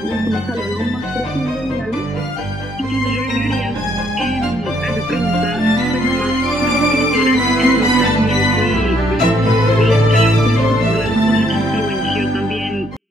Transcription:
Already playing: G5 G6
0.10 F#1 A3 D#4 C5 A5 A6
0.33 F#3 D#4 C5 F#5 F#6
0.55 F#1 B3 D#4 C5 B5 B6
0.79 A3 D#4 C5 A5 A6
1.02 F#1 F#3 D#4 C5 F#5 F#6
1.24 D3 D#4 C5 D5 D6
1.47 F#1 D#3 D#4 C5 D#5 D#6
1.70 C3 D#4 C5 C6
1.92 G1 D3 D4 B4 D5 D6
2.16 F3 D4 B4 F5 F6
2.37 G1 G3 D4 B4 G5 G6
2.60 D4 B4
2.83 G#1 C4 C5 C6 C7
3.05 C4 C5
3.28 G#1 A#3 C4 C5 A#5 A#6
3.51 G3 C4 C5 G5 G6
3.74 F1 G#3 D4 C5 G#5 G#6
3.97 D4 C5
4.19 F1 G3 D4 C5 G5 G6
4.42 F3 D4 C5 F5 F6
4.64 F1 D3 D4 C5 D5 D6
4.87 D4 C5
5.09 F1 F3 D4 C5 F5 F6
5.33 D4 C5
5.55 F1 A3 D4 F4 A5 A6
5.78 B3 B5 B6
6.00 C4 C6 C7
6.45 D4 D6 D7
6.92 A4
7.14 C4 C6 C7
7.36 G1 B3 E4 B4 B5 B6
7.59 C4 C6 C7
7.82 B3 D4 B5 B6
8.04 A3 A5 A6
8.28 B3 D4 B4 B5 B6
8.52 F4
8.75 B1 E4 G4
8.98 D4
9.20 A1 E3 C4 A4 E5 E6
9.44 B2 B4 B5
9.66 C3 E4 C5 C6
9.90 D3 D5 D6
10.12 E3 E4 E5 E6
10.35 D3 D5 D6
10.58 C3 D4 A4 C5 C6
10.82 E3 E5 E6
11.06 G1 A3 C4 E4 A5 A6
11.53 G3 G5 G6
12.00 G1 B3 D4
12.92 C6

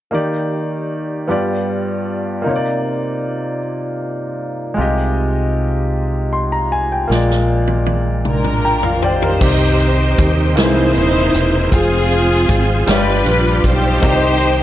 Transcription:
0.11 D#3 A#3 D#4 G4 D5
1.28 G2 B3 F4 G4 D5
2.42 C3 A#3 D#4
2.46 C3 A#3 D#4 F4 C#5
2.56 D5
4.74 G#3 F4 G4
4.78 C2 C3 G4 D#5
6.33 C6
6.52 A#5
6.72 G#5
6.92 G5
7.07 A#1 A#2 G#3 A#3 F4 D5, snare
7.12 G#3 D5
7.30 snare
7.67 high tom
7.86 high tom
8.25 D4 F4 A#4, mid tom
8.44 mid tom
8.65 G5 A#5
8.83 F5, floor tom
9.02 D#4 G4 C5 D5 G5, floor tom
9.22 A#4, floor tom
9.40 C2 C3 D#3 G3 C4 D#4 G4 D5, kick, crash
9.50 D#5
9.80 closed hi-hat
10.18 D#2, kick, closed hi-hat
10.55 C2 C3 E3 A#3 C4 D#4 E4 G#4 B4 C5, snare, closed hi-hat
10.65 C5
10.95 D#1, closed hi-hat
11.34 E1, closed hi-hat
11.71 F1 F3 G#3 C4 F4 G4 G#4 F5, kick, closed hi-hat
11.79 G#4
12.10 closed hi-hat
12.49 G#1, kick, closed hi-hat
12.86 G1 G2 F3 G3 D4 F4 G4 B4 C#5 D5, snare, closed hi-hat
12.96 D5
13.26 A#1, closed hi-hat
13.64 B1 D#4 G4 C5, kick, closed hi-hat
14.00 C2 C3 D#3 G3 C4 D#4 G4, kick, closed hi-hat
14.05 G4 D5
14.14 D#5
14.41 closed hi-hat

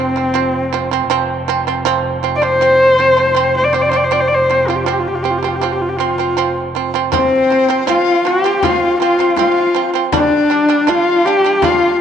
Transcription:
Already playing: F1 F3 C4
0.16 F3 C4
0.34 F3 C4
0.73 F3 C4
0.91 F3 C4
1.10 F1 F3 C4
1.48 F3 C4
1.67 F3 C4
1.85 F3 C4
2.23 F3 C4
2.36 D5
2.42 F3 C4 C5
2.61 F3 C4
2.99 F3 C4
3.17 F3 C4
3.35 F3 C4
3.57 C5
3.65 D5
3.73 F3 C4 C5
3.82 D5
3.89 F3 C4 C5
3.96 D5
4.04 C5
4.11 F3 C4 D5
4.20 C5
4.28 D5
4.35 C5
4.50 F3 C4
4.68 F3 C4 F4
4.76 G4
4.85 F3 C4 F4
4.93 G4
5.00 F4
5.07 G4
5.15 F4
5.23 F3 C4 G4
5.31 F4
5.38 G4
5.43 F3 C4
5.48 F4
5.56 G4
5.61 F3 C4 F4
5.73 G4
5.82 F4
5.89 G4
5.97 F3 C4 F4
6.18 F3 C4
6.37 F3 C4
6.75 F3 C4
6.94 F3 C4
7.12 F3 C4 C5, frame drum
7.50 F3 C4
7.69 F3 C4, frame drum
7.87 F3 C4 F4 F5, frame drum
8.25 F3 C4 G4 G5
8.44 F3 C4
8.58 G5
8.63 F3 C4 F4 F5, frame drum
9.00 F3 C4 F4 F5, frame drum
9.18 F3 C4, frame drum
9.37 F3 C4 F4 F5, frame drum
9.75 F3 C4
9.94 F3 C4
10.12 G3 D4 D5, frame drum
10.50 G3 D4
10.69 G3 D4 D5, frame drum
10.87 G3 D4 F4 F5, frame drum
11.26 G3 D4 G4
11.44 G3 D4
11.62 G3 D4 F4 F5, frame drum

